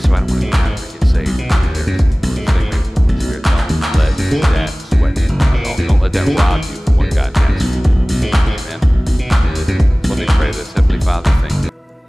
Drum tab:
CC |----------------|----------------|x---------------|----------------|
HH |xxoxxxoxxxoxxxox|xxoxxxoxxxoxxxox|x-oxxxoxx-oxx-ox|x-oxxxoxx-oxx-ox|
CP |----x-------x---|----x-x-----xx-x|----x-------x---|----x-------x---|
BD |o---o---o---o---|o---o-o-o---o---|o---o---o-o-o---|o---o---o-o-o---|

CC |----------------|----------------|
HH |x-oxxxoxx-oxx-ox|x-oxxxoxx-oxx-ox|
CP |----x-------x---|----x-------x---|
BD |o---o---o-o-o---|o---o---o-o-o---|